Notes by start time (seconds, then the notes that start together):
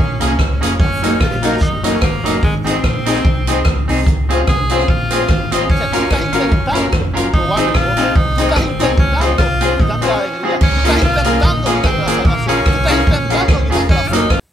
Already playing: C#4
0.00 A#1
0.20 C2 A#3 C#4 F4 G#4 A#4, closed hi-hat
0.39 C#2, kick, cross-stick
0.61 F1 A#3 C#4 F4 G#4 A#4, closed hi-hat
0.80 F#1 C#4, kick
1.02 F#3 A#3 C#4 D#4 F#4 A#4, closed hi-hat
1.21 A#1 F4, kick, cross-stick
1.43 F#3 A#3 C#4 D#4 F#4 A#4, closed hi-hat
1.61 F#1 D#4 F#4 A#4, kick
1.84 F#3 A#3 C#4 D#4 F#4 A#4, closed hi-hat
1.95 C#4
2.02 G#1 A#3, kick, cross-stick
2.24 F#1 F#3 A#3 C#4 D#4 F#4 A#4, closed hi-hat
2.43 G#1 G#3, kick
2.64 C4 D#4 G#4 C5, closed hi-hat
2.84 A#1, kick, cross-stick
3.06 C4 D#4 G#4 C5, closed hi-hat
3.15 cross-stick
3.25 C2, muted clean electric guitar stroke, kick
3.47 C4 D#4 G#4 C5, closed hi-hat
3.65 C#2, kick, cross-stick
3.88 C2 C4 D#4 G#4 C5, open hi-hat
4.07 C#2, kick, hi-hat pedal
4.29 C4 C#4 F4 G#4 C5, closed hi-hat
4.47 C2 G#4, kick, cross-stick
4.70 C4 C#4 F4 G#4 C5, closed hi-hat
4.79 cross-stick
4.88 A#1 F4 G#4 C5, kick
5.11 C4 C#4 F4 G#4 C5, cross-stick, closed hi-hat
5.28 G#1, kick, cross-stick
5.52 C4 C#4 D#4 F4 G#4 C5, closed hi-hat
5.70 F#1 C#4, kick
5.92 C#4 F4 F#4 A#4, closed hi-hat
6.10 G#1 C#4, kick, cross-stick
6.33 C#4 F4 F#4 A#4, closed hi-hat
6.49 F#1, muted clean electric guitar stroke, kick
6.73 C#4 F4 F#4 A#4, cross-stick, closed hi-hat
6.92 F1, kick, cross-stick
7.14 F#1 C#4 F4 F#4 A#4, closed hi-hat
7.34 G#1 D#4, kick
7.56 C4 D#4 G#4 C5, closed hi-hat
7.74 A#1 F4, kick, cross-stick
7.97 C4 D#4 G#4 C5, closed hi-hat
8.16 C2 D#4 G#4 C5, kick
8.38 C4 D#4 G#4 C5, closed hi-hat
8.49 C#4
8.56 G#1 C4, kick, cross-stick
8.79 C2 C4 D#4 G#4 C5, closed hi-hat
8.98 C#2 C#4, kick
9.20 C4 C#4 D#4 F4 G#4 C5, closed hi-hat
9.38 C2 F4, kick, cross-stick
9.61 C4 C#4 F4 G#4 C5, closed hi-hat
9.79 A#1 D#4, muted clean electric guitar stroke, kick
10.01 C4 C#4 F4 G#4 C5, closed hi-hat
10.43 C4 C#4 F4 G#4 C5
10.61 C#2 C#4, kick, crash
10.84 A#3 C#4 F4 G#4 A#4, closed hi-hat
11.02 C2 F4, kick, cross-stick
11.24 A#3 C#4 F4 G#4 A#4, closed hi-hat
11.43 A#1 D#4 G#4 A#4, kick
11.65 A#3 C#4 F4 G#4 A#4, cross-stick, closed hi-hat
11.75 C#4
11.84 G#1 C4, kick, cross-stick
12.06 A#3 C#4 F4 G#4 A#4, closed hi-hat
12.25 A#1 A#3, kick
12.47 C#4 F4 G#4 A#4, closed hi-hat
12.66 C2, kick, cross-stick
12.88 C#4 F4 G#4 A#4, closed hi-hat
12.98 cross-stick
13.07 A#1, kick
13.30 C#4 F4 G#4 A#4, closed hi-hat
13.48 C#2, kick, cross-stick
13.70 F1 C#4 F4 G#4 A#4, closed hi-hat
13.89 F#1 C#4, kick
14.08 F#3 F4
14.12 A#3 C#4 D#4 F#4 A#4, closed hi-hat
14.30 G#1 F4, kick, cross-stick